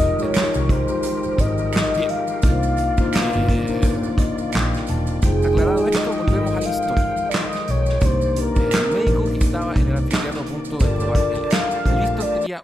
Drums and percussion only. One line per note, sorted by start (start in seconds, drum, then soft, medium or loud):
0.19 maracas soft
0.34 finger snap medium
0.34 snare loud
0.34 clap medium
0.34 closed hi-hat medium
0.34 maracas medium
0.54 maracas soft
0.69 kick medium
0.69 closed hi-hat medium
0.88 maracas soft
1.03 closed hi-hat medium
1.03 maracas medium
1.23 maracas soft
1.38 kick medium
1.38 closed hi-hat medium
1.38 maracas soft
1.58 maracas soft
1.73 finger snap medium
1.73 snare loud
1.73 closed hi-hat medium
1.73 maracas medium
1.77 clap medium
1.94 snare soft
1.94 maracas soft
2.09 closed hi-hat medium
2.27 maracas soft
2.42 kick loud
2.42 closed hi-hat medium
2.42 maracas medium
2.63 maracas soft
2.77 closed hi-hat medium
2.77 maracas soft
2.97 kick medium
2.97 maracas soft
3.13 finger snap medium
3.13 snare loud
3.13 clap medium
3.13 closed hi-hat medium
3.13 maracas medium
3.33 maracas soft
3.49 kick medium
3.49 closed hi-hat medium
3.67 maracas soft
3.82 kick loud
3.82 closed hi-hat medium
3.82 maracas medium
4.03 maracas soft
4.18 kick loud
4.18 closed hi-hat medium
4.38 maracas soft
4.52 finger snap medium
4.52 snare loud
4.52 closed hi-hat medium
4.52 maracas medium
4.56 clap medium
4.74 snare soft
4.74 maracas soft
4.87 closed hi-hat medium
4.87 maracas soft
5.07 closed hi-hat soft
5.07 maracas soft
5.22 kick loud
5.22 closed hi-hat medium
5.22 maracas medium
5.42 maracas soft
5.57 kick medium
5.57 closed hi-hat medium
5.77 closed hi-hat soft
5.77 maracas soft
5.92 finger snap medium
5.92 snare loud
5.92 clap medium
5.92 closed hi-hat medium
5.92 maracas medium
6.12 maracas soft
6.28 kick medium
6.28 closed hi-hat medium
6.47 closed hi-hat soft
6.47 maracas soft
6.61 closed hi-hat medium
6.61 maracas medium
6.82 maracas soft
6.97 kick medium
6.97 closed hi-hat medium
7.17 maracas soft
7.31 finger snap medium
7.31 snare loud
7.31 closed hi-hat medium
7.31 maracas medium
7.35 clap medium
7.53 snare soft
7.53 maracas soft
7.68 closed hi-hat medium
7.86 snare soft
7.86 maracas soft
8.01 kick loud
8.01 closed hi-hat medium
8.01 maracas medium
8.21 maracas soft
8.36 closed hi-hat medium
8.56 kick medium
8.56 maracas soft
8.71 finger snap medium
8.71 snare loud
8.71 clap medium
8.71 closed hi-hat medium
8.71 maracas medium
8.91 maracas soft
9.07 kick medium
9.07 closed hi-hat medium
9.26 closed hi-hat soft
9.26 maracas soft
9.41 kick medium
9.41 closed hi-hat medium
9.41 maracas medium
9.61 maracas soft
9.76 kick medium
9.76 closed hi-hat medium
9.96 closed hi-hat soft
9.96 maracas soft
10.10 finger snap medium
10.10 snare loud
10.10 closed hi-hat medium
10.10 maracas medium
10.14 clap medium
10.32 snare soft
10.32 maracas soft
10.46 closed hi-hat medium
10.65 closed hi-hat soft
10.65 maracas soft
10.80 kick loud
10.80 closed hi-hat medium
10.80 maracas medium
11.00 maracas soft
11.15 kick medium
11.15 closed hi-hat medium
11.35 maracas soft
11.50 finger snap medium
11.50 snare loud
11.50 clap medium
11.50 closed hi-hat medium
11.50 maracas medium
11.71 maracas soft
11.86 kick medium
11.86 closed hi-hat medium
12.05 maracas soft
12.20 closed hi-hat medium
12.20 maracas medium
12.41 maracas soft